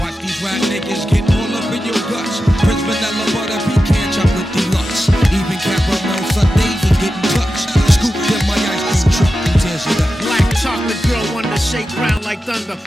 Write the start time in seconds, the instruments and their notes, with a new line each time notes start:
0.51 analog polysynth G#3 B3 E4, supersaw synth B3 B4
0.92 supersaw synth D#4 D#5
1.18 supersaw synth C#4 C#5
1.44 supersaw synth C#4 C#5
1.57 supersaw synth D#4 D#5
1.97 supersaw synth C#4 C#5
2.61 analog polysynth G#3 C#4 F4, supersaw synth C#4 C#5
3.02 supersaw synth F4 F5
3.28 supersaw synth D#4 D#5
3.55 supersaw synth D#4 D#5
3.94 supersaw synth C#4 C#5
4.20 supersaw synth A#3 A#4
4.46 supersaw synth B3 B4
4.72 analog polysynth G#3 B3 E4, kick, crash
5.12 analog polysynth G#3 B3 E4
5.25 finger snap, kick
5.65 analog polysynth G#3 B3 E4
5.78 kick
6.04 analog polysynth G#3 B3 E4
6.18 finger snap
6.30 finger snap, kick
6.44 analog polysynth G#3 B3 E4
6.83 analog polysynth G#3 C#4 F4, kick
7.23 analog polysynth G#3 C#4 F4
7.35 finger snap, kick
7.76 analog polysynth G#3 C#4 F4
7.88 kick
8.14 analog polysynth G#3 C#4 F4
8.28 finger snap
8.41 finger snap, kick
8.54 analog polysynth G#3 C#4 F4
8.67 analog polysynth A#3 D#4 F#4
8.94 kick
9.34 analog polysynth A#3 D#4 F4
9.46 finger snap, kick
9.86 analog polysynth A#3 D#4 G#4
9.99 kick
10.25 analog polysynth A#3 D#4 F#4
10.39 finger snap
10.51 finger snap, kick
10.65 analog polysynth A#3 D#4 F4
11.04 analog polysynth D#3 B3 D#4 F#4, kick
11.44 analog polysynth D#3 B3 D#4 F#4
11.56 finger snap, kick
11.97 analog polysynth D#3 B3 D#4 F#4
12.09 kick